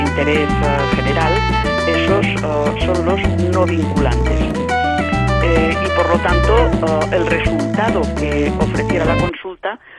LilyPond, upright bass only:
\new Staff \with { instrumentName = "Upright bass" } { \clef bass \time 4/4 \key e \minor \tempo 4 = 207 e,4. b,,4. b,,4~ | b,,4. e,4. a,,4~ | a,,4. e,4. fis,4~ | fis,4. b,,4. e,4~ |
e,4. b,,4. e,4~ | e,4. b,,4. a,,4~ | a,,4. a,4. d,4~ | d,4. a,,4. g,,4 | }